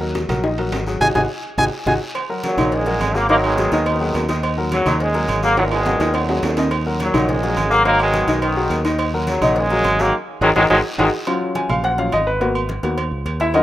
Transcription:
Already playing: D#2
0.01 F#3 F#4 A#4, high conga
0.15 high bongo, high conga, high timbale, short guiro
0.29 A#1 F#3 F#4 A#4, high conga, low conga, high timbale, short guiro
0.44 D#3 D#4 D#5, high bongo, long guiro
0.58 F#3 F#4 A#4, high conga, high timbale
0.72 G#1, high bongo, low bongo, high conga, high timbale, low timbale, short guiro
0.87 F#3 F#4 G#4, short guiro
1.00 G#1 D#4 F#4 G#4 G#5, high bongo, low conga, high timbale, long guiro
1.15 G#1 D#4 F#4 G#4 G#5, high bongo, low conga, high timbale, long guiro
1.58 G#1 D#4 F#4 G#4 G#5, high bongo, low conga, high timbale, long guiro
1.86 G#1 D#4 F#4 G#4 G#5, high bongo, low conga, high timbale, long guiro
2.15 cowbell, high conga, low agogo, long guiro
2.29 F#3 F#4 A#4, high conga
2.43 A#2 C#3 F#3, cowbell, high conga, low agogo, short guiro
2.57 A#1 D#3 D#4 D#5, high conga, low conga, low agogo, short guiro
2.72 C#3 G#3, cowbell, long guiro
2.86 F#3 F#4 A#4, cowbell
3.00 G#1, cowbell, high conga, low timbale, low agogo, short guiro
3.15 F#3 A#3 F#4 G#4, short guiro
3.29 D#3 F#3 A#3 D#4 D#5, cowbell, high conga, low agogo, long guiro
3.44 B2 D#3 G#3, high conga, low agogo
3.58 F#3 F#4 G#4, cowbell, high conga, short guiro
3.72 D#2 D#3 D#4 D#5, cowbell, low agogo, short guiro
3.86 F#2 B2 D#3, cowbell, high conga, low agogo, long guiro
4.01 F#3 F#4 G#4, high conga
4.15 D#2, cowbell, high conga, low timbale, low agogo, short guiro
4.29 D#3 D#4 D#5, cowbell, high conga, low agogo, short guiro
4.43 cowbell, high conga, low agogo, long guiro
4.58 F#3 F#4 A#4, high conga
4.72 A#2 C#3 F#3, cowbell, high conga, low agogo, short guiro
4.86 D#2 D#3 D#4 D#5, high conga, low conga, low agogo, short guiro
5.00 C#3 G#3, cowbell, long guiro
5.14 F#3 F#4 A#4, cowbell, high conga
5.28 G#1, cowbell, high conga, low agogo, short guiro
5.43 F#3 A#3 F#4 G#4, short guiro
5.57 A#2 B2 D#3 F#3 D#4 D#5, cowbell, high conga, high timbale, low agogo, long guiro
5.71 B2 D#3 G#3, high conga, high timbale, low agogo
5.86 F#3 F#4 G#4, cowbell, high conga, low timbale, short guiro
6.00 D#2 D#3 D#4 D#5, cowbell, high conga, high timbale, low agogo, short guiro
6.14 A#2 B2 F#3, cowbell, high conga, low timbale, low agogo, long guiro
6.29 F#3 F#4 G#4, high conga, low timbale
6.43 D#2, cowbell, low timbale, low agogo, short guiro
6.57 D#3 D#4 D#5, cowbell, high conga, low timbale, low agogo, short guiro
6.71 cowbell, high conga, low agogo, long guiro
6.86 F#3 F#4 A#4, high conga
7.00 A#2 C#3 F#3, cowbell, high conga, low agogo, short guiro
7.14 A#1 D#3 D#4 D#5, high conga, low conga, low agogo, short guiro
7.28 C#3 G#3, cowbell, high conga, low conga, long guiro
7.43 F#3 F#4 A#4, cowbell, high conga
7.56 G#1, cowbell, high conga, low timbale, low agogo, short guiro
7.71 F#3 A#3 F#4 G#4, short guiro
7.85 D#3 F#3 A#3 D#4 D#5, cowbell, high conga, low agogo, long guiro
7.99 B2 D#3 G#3, high conga, low agogo
8.14 F#3 F#4 G#4, cowbell, high conga, short guiro
8.27 B1 D#3 D#4 D#5, cowbell, low agogo, short guiro
8.42 F#2 B2 D#3, cowbell, high conga, low agogo, long guiro
8.56 F#3 F#4 G#4, high conga
8.70 D#2, cowbell, high conga, low agogo, short guiro
8.85 D#3 D#4 D#5, cowbell, high conga, low agogo, short guiro
8.99 cowbell, high conga, low agogo, long guiro
9.13 F#3 F#4 A#4, high conga
9.27 A#2 C#3 F#3, cowbell, high conga, low agogo, short guiro
9.41 A#1 D#3 D#4 D#5, high conga, low conga, low agogo, short guiro
9.56 C#3 G#3, cowbell, long guiro
9.70 F#3 F#4 A#4, cowbell, high conga
9.84 G#1, cowbell, high conga, low agogo, short guiro
9.99 D#3 F#3 A#3 F#4 G#4, high conga, short guiro
10.41 G#1 D#3 F#3 G#3 D#4 F#4 G#4, cowbell, high conga, high timbale, long guiro
10.56 G#1 D#3 F#3 G#3 D#4 F#4 G#4, cowbell, high conga, high timbale, long guiro
10.70 G#1 D#3 F#3 G#3 D#4 F#4 G#4, cowbell, high conga, high timbale, long guiro
10.98 G#1 D#3 F#3 G#3 D#4 F#4 G#4, cowbell, high conga, high timbale, long guiro
11.27 F#3 C#4 F4, cowbell, high conga, low agogo
11.41 high conga
11.55 G#5, cowbell, high conga, low agogo
11.69 A#1 F5, high conga, low conga, low agogo
11.84 F#5, cowbell, high conga
11.98 F#3 C#4 F4 F5, cowbell, high conga
12.12 G#1 D#5, cowbell, high conga, low timbale, low agogo
12.27 B4
12.40 A#3 B3 F#4, cowbell, high conga, low agogo
12.55 high conga, low agogo
12.69 cowbell, high conga
12.83 D#2 A#3 B3 F#4, cowbell, high conga, low agogo
12.98 cowbell, high conga, low agogo
13.11 C#2, high conga
13.26 D#2, cowbell, high conga, low agogo
13.40 E4 E5, cowbell, high conga, low agogo
13.54 F#3 C#4 D#4 F4 F#4 A#4 D#5, cowbell, high conga, low agogo

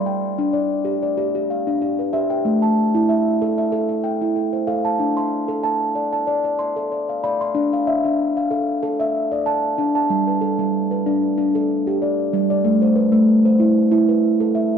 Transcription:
Already playing: G3
0.06 G5
0.38 D4
0.53 D5
0.85 G4
1.02 D5
1.17 G4
1.35 G4
1.50 F5
1.67 D4
1.82 G4
1.99 B4
2.13 G4 E5
2.30 G5
2.45 A3
2.62 A5
2.95 E4
3.09 E5
3.42 A4
3.58 E5
3.72 A4
3.89 A4
4.04 G5
4.22 E4
4.36 A4
4.53 C5
4.67 A4 F5
4.85 A5
4.99 D4
5.17 C6
5.48 A4
5.63 A5
5.95 D5
6.13 A5
6.27 D5
6.44 D5
6.59 C6
6.76 A4
6.92 D5
7.09 F5
7.24 D5 B5
7.41 C6
7.55 D4
7.73 F5
7.87 E5
8.05 D4
8.37 F5
8.51 A4
8.83 A4
9.00 E5
9.32 D5
9.46 A5
9.78 D4
9.95 A5
10.10 G3
10.27 B4
10.41 A4
10.59 G3
10.91 B4
11.06 D4
11.38 D4
11.55 A4
11.87 G4
12.02 D5
12.33 G3
12.50 D5
12.65 A3
12.82 C5
12.96 B4
13.12 A3
13.45 C5
13.60 E4
13.91 E4
14.09 B4
14.40 A4
14.55 E5

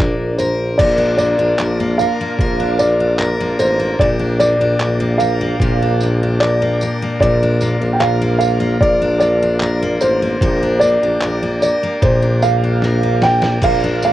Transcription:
Already playing: A#1 A#2 D4 A#4 D5
0.00 A#3
0.38 A#4 C5, tambourine
0.78 A#1 A#2 A#3 F4 A#4 D5, kick, crash
0.98 D4
1.17 A#3 D5, tambourine
1.39 A#1 D4
1.59 A#1 A#4, clap
1.80 A#3
1.98 A#4 F5, tambourine
2.21 A#3
2.38 A#1 A#4, kick
2.60 D4
2.79 A#3 D5, tambourine
3.00 D4
3.19 A#4, clap
3.41 A#3
3.59 A1 A#4 C5, tambourine
3.80 A#3
3.99 A#1 A#2 G4 A#4 D5, kick
4.19 D4
4.40 A#3 D5, tambourine
4.59 A#1 D4
4.79 A#1 A#4, clap
5.00 A#3
5.18 A#4 F5, tambourine
5.41 A#3
5.60 A#1 A#2 A#4, kick
5.82 D4
6.00 A#3, tambourine
6.23 D4
6.40 A#4 D5, clap
6.62 A#3
6.81 A#4, tambourine
7.02 A#3
7.19 A#1 A#2 F4 A#4 D5, kick
7.43 D4
7.61 A#3, tambourine
7.81 A#1 D4
7.93 G5
8.00 A#1 A#4 F5, clap
8.22 A#3
8.39 A#4 F5, tambourine
8.60 A#3
8.80 A#1 A#4 D5, kick
9.02 D4
9.20 A#3 D5, tambourine
9.42 D4
9.60 A#4, clap
9.83 A#3
10.01 A1 A#4 C5, tambourine
10.22 A#3
10.41 A#1 A#2 A#3 G4 A#4, kick
10.63 D4
10.80 A#3 D5, tambourine
11.01 A#1 D4
11.21 A#1 A#4, clap
11.43 A#3
11.62 A#4 D5, tambourine
11.83 A#3
12.02 A#1 A#2 A#4 C5, kick
12.22 D4
12.42 A#3 F5, tambourine
12.64 D4
12.82 A#4, snare
13.03 A#3
13.22 A#4 G5, snare
13.42 A#3, snare
13.62 A#1 A#2 F4 A#4 F5, kick, crash
13.84 D4
14.02 A#3 F5, tambourine

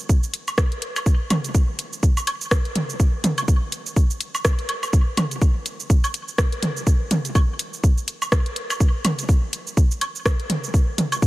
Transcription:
0.09 kick, shaker
0.23 shaker
0.34 closed hi-hat, shaker
0.48 low woodblock, shaker
0.58 kick, cross-stick, shaker
0.72 closed hi-hat
0.82 closed hi-hat
0.96 high woodblock, low woodblock, shaker
1.06 kick, shaker
1.30 closed hi-hat, mid tom, low woodblock, shaker
1.44 closed hi-hat, shaker
1.55 kick, shaker
1.79 closed hi-hat, shaker
1.93 shaker
2.03 kick, shaker
2.17 low woodblock, shaker
2.27 closed hi-hat, high woodblock, shaker
2.41 shaker
2.51 kick, cross-stick, shaker
2.65 closed hi-hat
2.75 closed hi-hat, mid tom
2.90 shaker
3.00 kick, shaker
3.24 closed hi-hat, mid tom, shaker
3.38 closed hi-hat, high woodblock, shaker
3.48 kick, shaker
3.72 closed hi-hat, shaker
3.86 shaker
3.96 kick, shaker
4.10 shaker
4.21 closed hi-hat, shaker
4.35 low woodblock, shaker
4.45 kick, cross-stick, shaker
4.59 closed hi-hat
4.69 closed hi-hat, high woodblock
4.83 low woodblock, shaker
4.93 kick, shaker
5.17 closed hi-hat, mid tom, low woodblock, shaker
5.31 closed hi-hat, shaker
5.42 kick, shaker
5.66 closed hi-hat, shaker
5.80 shaker
5.90 kick, shaker
6.04 high woodblock, shaker
6.14 closed hi-hat, shaker
6.28 shaker
6.38 kick, cross-stick, shaker
6.52 closed hi-hat
6.63 closed hi-hat, mid tom
6.77 shaker
6.87 kick, shaker
7.11 closed hi-hat, mid tom, shaker
7.25 closed hi-hat, shaker
7.35 kick, high woodblock, shaker
7.59 closed hi-hat, shaker
7.73 shaker
7.84 kick, shaker
7.98 shaker
8.08 closed hi-hat, shaker
8.22 low woodblock, shaker
8.32 kick, cross-stick, shaker
8.46 closed hi-hat
8.56 closed hi-hat
8.70 high woodblock, low woodblock, shaker
8.80 kick, shaker
9.05 closed hi-hat, mid tom, low woodblock, shaker
9.19 closed hi-hat, shaker
9.29 kick, shaker
9.53 closed hi-hat, shaker
9.67 shaker
9.77 kick, shaker
9.91 shaker
10.01 closed hi-hat, high woodblock, shaker
10.15 shaker
10.26 kick, cross-stick, shaker
10.40 closed hi-hat
10.50 closed hi-hat, mid tom
10.64 shaker
10.74 kick, shaker
10.98 closed hi-hat, mid tom, shaker
11.12 closed hi-hat, high woodblock, shaker
11.22 kick, shaker

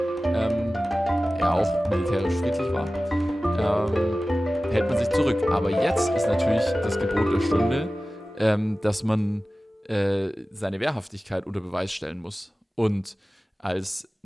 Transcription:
Already playing: C5
0.08 F4
0.17 djembe slap
0.24 C4 D5, djembe tone, djembe bass
0.41 D5
0.50 djembe slap
0.58 djembe tone
0.67 djembe slap, djembe bass
0.75 G3 F5
0.85 djembe slap
0.91 D5 G5, djembe slap, djembe tone
1.06 D4 F5, djembe slap, djembe bass
1.18 djembe slap
1.23 E5, djembe slap, djembe tone
1.41 F3 F5, djembe bass
1.52 djembe slap
1.57 D5 E5, djembe tone
1.74 D5
1.85 djembe slap, djembe bass
1.91 F4 C5, djembe tone
2.05 F4 B4 C5
2.19 djembe slap
2.24 C4 A4, djembe tone, djembe bass
2.42 B4 D5
2.52 djembe slap
2.59 G4
2.69 djembe slap, djembe bass
2.77 G3
2.87 djembe slap
2.94 D5, djembe slap, djembe tone
3.11 D4, djembe slap, djembe bass
3.20 djembe slap
3.29 djembe slap, djembe tone
3.43 F3 F4, djembe bass
3.54 djembe slap
3.59 A4 D5, djembe tone
3.77 G4
3.88 djembe slap, djembe bass
3.93 F4 A4 C5, djembe tone
4.13 F4
4.22 djembe slap
4.27 C4 B4, djembe tone, djembe bass
4.46 D5
4.55 djembe slap
4.63 G4, djembe tone
4.72 djembe slap, djembe bass
4.77 C5
4.81 G3
4.89 D5, djembe slap
4.97 D5, djembe slap, djembe tone
5.11 D4 B4, djembe slap, djembe bass
5.22 djembe slap
5.30 djembe slap, djembe tone
5.43 A4
5.47 F3, djembe bass
5.57 djembe slap
5.65 djembe tone
5.73 E5
5.77 C5
5.82 F5, djembe slap
5.90 G5, djembe slap, djembe bass
5.96 F4 A4 F5, djembe tone
6.07 E5
6.13 B4 D5, djembe slap
6.24 C5, djembe slap
6.30 C4 C5 D5, djembe slap, djembe bass
6.41 E5
6.47 B4 D5
6.57 C5, djembe slap
6.66 B4, djembe slap, djembe tone
6.75 A4, djembe bass
6.83 G3 G4, djembe slap
6.92 A4, djembe slap
7.00 B4, djembe tone
7.09 A4
7.17 D4 G4, djembe bass
7.26 F4, djembe slap
7.35 E4, djembe slap, djembe tone
7.43 D4
7.51 F3 A4, djembe bass
7.56 F4 F5

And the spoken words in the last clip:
ähm, der ja auch militärisch friedlich war, ähm, hält man sich zurück. Aber jetzt ist natürlich das Gebot der Stunde, ähm, dass man äh, seine Wehrhaftigkeit unter Beweis stellen muss. Und als,